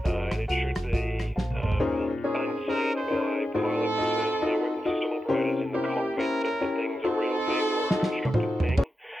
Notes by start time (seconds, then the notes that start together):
Already playing: C#5 A#5
0.05 F1 F4 F#4 A4 D#5, kick, closed hi-hat
0.31 A1, cross-stick, closed hi-hat
0.48 C2 F4 F#4 A4 F#5, closed hi-hat
0.75 F1, cross-stick, closed hi-hat
0.92 A1 F4 F#4 A4 D#5, kick, closed hi-hat
1.19 cross-stick, closed hi-hat
1.36 A#1 C5 F5 A5, snare
1.50 high tom
1.61 A1 D#5 A5 C6, mid tom
1.72 floor tom
1.80 A#2 C#4 D#4 G#4 A#4 C5
2.23 C4 C#4 D#4 G#4 A#4 C#5
2.67 C#4 D#4 G#4 A#4 C5
2.94 D#4 G#4 C5
3.10 C#4 D#4 G#4 A#4 C5
3.54 A2 C4 D#4 F4 F#4 A4 C5
3.98 D#4 F4 F#4 A4 D#5
4.42 D#4 F4 F#4 A4 D#5
4.85 D#4 F4 F#4 A4 D#5
5.29 C3 C#4 E4 G4 A#4 C5
5.73 A#3 C#4 E4 G4 A#4 C5
6.17 C#4 E4 G4 A#4 C5
6.43 C#4 E4 A#4
6.61 C#4 E4 G4 A#4 C#5
7.04 C4 D#4 F4 F#4 A4 C5
7.47 D#4 F4 F#4 A4 D#5
7.91 D#4 F4 F#4 A4 D#5, snare
8.03 snare
8.25 high tom
8.34 D#4 F4 F#4 A4 C5, mid tom
8.60 floor tom
8.69 floor tom
8.77 A#1 A#2 C#4 F4 G#4 A#4 C#5, kick, ride bell